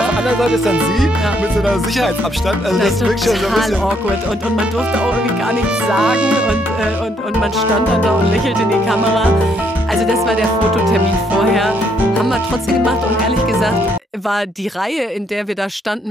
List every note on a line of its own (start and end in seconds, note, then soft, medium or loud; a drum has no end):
0.00 0.23 D4 medium
0.00 0.43 F4 loud
0.00 0.23 D5 medium
0.00 0.23 D6 medium
0.11 0.92 A1 loud
0.11 high bongo soft
0.11 low bongo medium
0.11 high conga soft
0.11 high timbale medium
0.11 short guiro medium
0.29 0.43 A3 medium
0.29 0.44 A4 medium
0.29 0.44 A5 medium
0.29 high bongo soft
0.29 high timbale medium
0.29 short guiro medium
0.46 0.75 E3 medium
0.46 0.75 E4 medium
0.46 0.55 A4 medium
0.46 0.75 E5 medium
0.46 high bongo medium
0.46 high conga soft
0.46 long guiro medium
0.63 0.96 A4 loud
0.63 high bongo soft
0.63 high conga soft
0.63 high timbale medium
0.80 1.09 C#4 medium
0.80 1.09 C#5 medium
0.80 1.09 C#6 medium
0.80 high bongo medium
0.80 high conga loud
0.80 high timbale loud
0.80 short guiro medium
0.98 1.30 E2 loud
0.98 1.63 A4 medium
0.98 high conga soft
0.98 short guiro medium
1.15 1.29 A3 medium
1.15 1.29 A4 medium
1.15 1.30 A5 medium
1.15 high bongo medium
1.15 high conga soft
1.15 high timbale medium
1.15 long guiro medium
1.32 1.49 C#2 medium
1.32 1.61 E4 medium
1.32 1.61 E5 medium
1.32 1.61 E6 medium
1.32 high bongo soft
1.32 high conga soft
1.32 high timbale medium
1.50 2.30 A#1 medium
1.50 high bongo soft
1.50 low bongo medium
1.50 high conga soft
1.50 short guiro medium
1.67 1.95 A#3 medium
1.67 1.95 A#4 medium
1.67 1.96 A#5 medium
1.67 high bongo soft
1.67 high conga medium
1.67 high timbale medium
1.67 short guiro medium
1.84 high bongo medium
1.84 high timbale medium
1.84 long guiro medium
2.01 2.30 D4 medium
2.01 2.30 D5 medium
2.01 2.30 D6 medium
2.01 high bongo soft
2.01 high conga soft
2.18 high bongo medium
2.18 high conga loud
2.18 high timbale medium
2.18 short guiro medium
2.36 2.84 D2 medium
2.36 2.50 A#3 medium
2.36 2.50 A#4 medium
2.36 2.50 A#5 medium
2.36 short guiro medium
2.53 2.67 D4 medium
2.53 2.67 D5 medium
2.53 2.68 D6 medium
2.53 high bongo medium
2.53 high conga soft
2.53 low conga medium
2.53 high timbale loud
2.53 long guiro medium
2.70 2.98 A#3 medium
2.70 2.98 A#4 medium
2.70 2.99 A#5 medium
2.70 high bongo soft
2.70 high conga soft
2.70 low conga medium
2.87 3.68 G1 medium
2.87 high bongo soft
2.87 low bongo medium
2.87 high timbale medium
2.87 low timbale medium
2.87 short guiro medium
3.04 3.19 A#3 medium
3.04 3.19 A#4 medium
3.04 3.19 A#5 medium
3.04 high bongo soft
3.04 high timbale medium
3.04 short guiro medium
3.22 3.50 F3 medium
3.22 3.50 F4 medium
3.22 3.50 F5 medium
3.22 high bongo medium
3.22 high conga soft
3.22 long guiro medium
3.39 high bongo soft
3.39 high conga soft
3.39 high timbale medium
3.56 3.85 D4 medium
3.56 3.85 D5 medium
3.56 3.85 D6 medium
3.56 high bongo medium
3.56 high conga loud
3.56 high timbale medium
3.56 short guiro medium
3.73 4.05 D2 loud
3.73 high conga soft
3.73 short guiro medium
3.90 4.05 A#3 medium
3.90 4.05 A#4 medium
3.90 4.05 A#5 medium
3.90 high bongo medium
3.90 high conga soft
3.90 high timbale medium
3.90 long guiro medium
4.08 4.24 D2 medium
4.08 4.36 F4 medium
4.08 4.36 F5 medium
4.08 4.37 F6 medium
4.08 high bongo soft
4.08 high conga soft
4.08 high timbale loud
4.25 5.05 E2 loud
4.25 high bongo soft
4.25 low bongo medium
4.25 high conga soft
4.25 short guiro medium
4.42 4.71 A#3 medium
4.42 4.71 A#4 medium
4.42 4.71 A#5 medium
4.42 high bongo soft
4.42 high conga medium
4.42 high timbale medium
4.42 short guiro medium
4.59 4.68 A4 medium
4.59 high bongo medium
4.59 high conga soft
4.59 high timbale loud
4.59 long guiro medium
4.77 5.05 E4 medium
4.77 5.25 G4 loud
4.77 5.05 E5 medium
4.77 5.06 E6 medium
4.77 high bongo soft
4.77 high conga soft
4.94 high bongo medium
4.94 high conga loud
4.94 high timbale medium
4.94 short guiro medium
5.11 5.59 A#2 loud
5.11 5.26 A#3 medium
5.11 5.26 A#4 medium
5.11 5.26 A#5 medium
5.11 short guiro medium
5.28 5.43 E4 medium
5.28 5.65 G4 medium
5.28 5.43 E5 medium
5.28 5.43 E6 medium
5.28 high bongo medium
5.28 high conga soft
5.28 low conga medium
5.28 high timbale loud
5.28 long guiro medium
5.46 5.74 A#3 medium
5.46 5.74 A#4 medium
5.46 5.74 A#5 medium
5.46 high bongo soft
5.46 high conga soft
5.62 6.43 A2 medium
5.62 5.80 D5 loud
5.62 high bongo soft
5.62 low bongo medium
5.62 high conga soft
5.62 high timbale medium
5.62 low timbale medium
5.62 short guiro medium
5.80 5.94 A3 medium
5.80 5.94 A4 medium
5.80 6.97 C#5 loud
5.80 5.95 A5 medium
5.80 high bongo soft
5.80 high conga medium
5.80 high timbale medium
5.80 short guiro medium
5.97 6.26 E3 medium
5.97 6.26 E4 medium
5.97 6.26 E5 medium
5.97 high bongo medium
5.97 high conga soft
5.97 long guiro medium
6.14 high bongo soft
6.14 high conga soft
6.14 high timbale medium
6.31 6.60 C#4 medium
6.31 6.60 C#5 medium
6.31 6.60 C#6 medium
6.31 high bongo medium
6.31 high conga loud
6.31 high timbale loud
6.31 short guiro medium
6.48 6.80 E2 loud
6.48 high conga soft
6.48 short guiro medium
6.66 6.80 A3 medium
6.66 6.80 A4 medium
6.66 6.81 A5 medium
6.66 high bongo medium
6.66 high conga soft
6.66 high timbale medium
6.66 long guiro medium
6.83 6.99 E2 medium
6.83 7.11 E4 medium
6.83 7.11 E5 medium
6.83 7.12 E6 medium
6.83 high bongo soft
6.83 high conga soft
6.83 high timbale loud
7.17 7.32 C4 medium
7.17 7.32 C5 medium
7.17 7.32 C6 medium
7.34 7.82 D2 loud
7.34 7.43 F3 loud
7.34 7.43 F4 medium
7.34 cowbell loud
7.34 high conga soft
7.34 low agogo loud
7.34 long guiro medium
7.51 8.01 A2 medium
7.51 7.80 A3 medium
7.51 8.01 A3 loud
7.51 7.80 A4 medium
7.51 7.80 A5 medium
7.51 high conga soft
7.69 cowbell medium
7.69 high conga loud
7.69 low agogo medium
7.69 short guiro medium
7.86 8.34 F2 loud
7.86 8.14 C4 medium
7.86 8.15 C5 medium
7.86 8.15 C6 medium
7.86 cowbell medium
7.86 short guiro medium
8.03 8.38 G2 medium
8.03 8.38 G3 loud
8.03 cowbell loud
8.03 high conga soft
8.03 low conga medium
8.03 low agogo loud
8.03 long guiro medium
8.20 8.49 F4 medium
8.20 8.49 F5 medium
8.20 8.49 F6 medium
8.20 high conga soft
8.20 low conga medium
8.37 9.17 A1 loud
8.37 8.55 F3 medium
8.37 8.56 F4 medium
8.37 cowbell medium
8.37 low timbale medium
8.37 low agogo medium
8.37 short guiro medium
8.55 8.90 G2 medium
8.55 8.90 G3 loud
8.55 8.69 E4 medium
8.55 8.69 E5 medium
8.55 8.69 E6 medium
8.55 high conga medium
8.55 low agogo loud
8.55 short guiro medium
8.72 9.00 G3 medium
8.72 9.01 G4 medium
8.72 9.01 G5 medium
8.72 cowbell loud
8.72 long guiro medium
8.89 9.41 A2 medium
8.89 9.41 A3 loud
8.89 high conga soft
8.89 low agogo medium
9.06 9.21 E4 medium
9.06 9.21 E5 medium
9.06 9.21 E6 medium
9.06 cowbell medium
9.06 high conga loud
9.06 low agogo loud
9.06 short guiro medium
9.23 9.55 E2 loud
9.23 9.52 G3 medium
9.23 9.52 G4 medium
9.23 9.52 G5 loud
9.23 high conga soft
9.23 short guiro medium
9.41 cowbell loud
9.41 high conga soft
9.41 low agogo medium
9.41 long guiro medium
9.58 9.74 E2 medium
9.58 9.87 E4 medium
9.58 9.87 E5 medium
9.58 9.87 E6 medium
9.58 high conga soft
9.58 low agogo loud
9.75 10.55 D2 loud
9.75 cowbell medium
9.75 high conga soft
9.75 short guiro medium
9.92 10.21 F3 medium
9.92 10.21 F4 medium
9.92 10.21 F5 loud
9.92 cowbell medium
9.92 high conga medium
9.92 short guiro medium
10.09 10.26 F3 loud
10.09 10.26 F4 medium
10.09 cowbell loud
10.09 low agogo loud
10.09 long guiro medium
10.27 10.79 A2 loud
10.27 10.55 A3 medium
10.27 10.79 A3 loud
10.27 10.55 A4 medium
10.27 10.55 A5 medium
10.27 high conga soft
10.44 cowbell medium
10.44 high conga loud
10.44 low agogo medium
10.44 short guiro medium
10.61 11.09 F2 loud
10.61 10.89 C4 medium
10.61 10.90 C5 medium
10.61 10.90 C6 medium
10.61 cowbell medium
10.61 short guiro medium
10.78 11.13 G2 medium
10.78 11.13 G3 loud
10.78 cowbell loud
10.78 high conga soft
10.78 low conga medium
10.78 low agogo loud
10.78 long guiro medium
10.95 11.24 F4 medium
10.95 11.24 F5 medium
10.95 11.24 F6 medium
10.95 high conga soft
11.12 11.93 A1 loud
11.12 11.21 F3 medium
11.12 11.22 F4 medium
11.12 cowbell medium
11.12 high conga soft
11.12 low agogo medium
11.12 short guiro medium
11.30 11.63 G2 medium
11.30 11.62 G3 loud
11.30 11.44 E4 medium
11.30 11.44 E5 medium
11.30 11.45 E6 medium
11.30 high conga medium
11.30 low agogo loud
11.30 short guiro medium
11.47 11.75 G3 medium
11.47 11.76 G4 medium
11.47 11.76 G5 medium
11.47 cowbell loud
11.47 high conga soft
11.47 long guiro medium
11.64 12.13 A2 medium
11.64 12.13 A3 loud
11.64 high conga soft
11.64 low agogo medium
11.81 11.96 E4 medium
11.81 11.96 E5 medium
11.81 11.96 E6 medium
11.81 cowbell medium
11.81 high bongo medium
11.81 high conga loud
11.81 low agogo loud
11.81 short guiro medium
11.98 12.30 A2 loud
11.98 12.27 G3 medium
11.98 12.27 G4 medium
11.98 12.27 G5 loud
11.98 high conga soft
11.98 short guiro medium
12.16 cowbell loud
12.16 low bongo loud
12.16 high conga soft
12.16 low agogo medium
12.16 long guiro medium
12.32 12.49 E2 medium
12.32 12.61 E4 medium
12.32 12.61 E5 medium
12.32 12.62 E6 medium
12.32 low bongo medium
12.32 high conga soft
12.32 low agogo loud
12.49 13.30 D2 medium
12.49 cowbell medium
12.49 low bongo medium
12.49 high conga soft
12.49 short guiro medium
12.67 12.96 F3 medium
12.67 12.96 F4 medium
12.67 12.96 F5 loud
12.67 cowbell medium
12.67 low bongo medium
12.67 high conga medium
12.67 short guiro medium
12.84 13.01 F3 loud
12.84 13.01 F4 medium
12.84 cowbell loud
12.84 high conga soft
12.84 low agogo loud
12.84 long guiro medium
13.02 13.51 A2 medium
13.02 13.30 A3 medium
13.02 13.50 A3 loud
13.02 13.30 A4 medium
13.02 13.31 A5 medium
13.02 high conga soft
13.19 cowbell medium
13.19 high conga loud
13.19 low agogo medium
13.19 short guiro medium
13.36 13.84 A1 loud
13.36 13.65 C4 medium
13.36 13.65 C5 medium
13.36 13.65 C6 medium
13.36 cowbell medium
13.36 short guiro medium
13.54 13.89 G2 medium
13.54 13.89 G3 loud
13.54 cowbell loud
13.54 high conga soft
13.54 low conga medium
13.54 low agogo loud
13.54 long guiro medium
13.71 13.98 F4 medium
13.71 13.98 F5 medium
13.71 13.98 F6 medium
13.71 high conga soft
13.71 low conga medium
13.87 13.98 A1 loud
13.87 13.98 F3 medium
13.87 13.98 F4 medium
13.87 cowbell medium
13.87 high conga soft
13.87 low agogo medium
13.87 short guiro medium